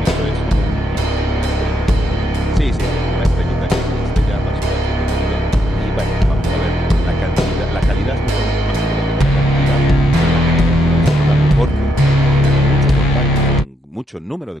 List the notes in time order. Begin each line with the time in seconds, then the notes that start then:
0.05 D1, snare, crash
0.51 C#1, kick, crash
0.96 C#1, crash
1.43 crash
1.88 C#1, kick, crash
2.34 crash
2.57 kick
2.79 E1, snare, crash
3.25 kick, crash
3.70 D1, snare, crash
4.16 C#1, kick, crash
4.62 C#1, crash
5.08 crash
5.52 C#1, kick, crash
5.99 crash
6.22 kick
6.44 E1, crash
6.90 kick, crash
7.36 D1, snare, crash
7.83 C#1, kick, crash
8.26 G#1, crash
8.73 A1, crash
9.20 C#1 C#2, kick, crash
9.66 crash
9.90 kick
10.12 E1 E2, snare, crash
10.59 kick, crash
11.03 D1 D2, crash
11.08 snare
11.51 C#1 C#2, kick, crash
11.95 C#1 C#2, crash
12.44 crash
12.89 C#1 C#2, kick, crash
13.36 crash
13.59 kick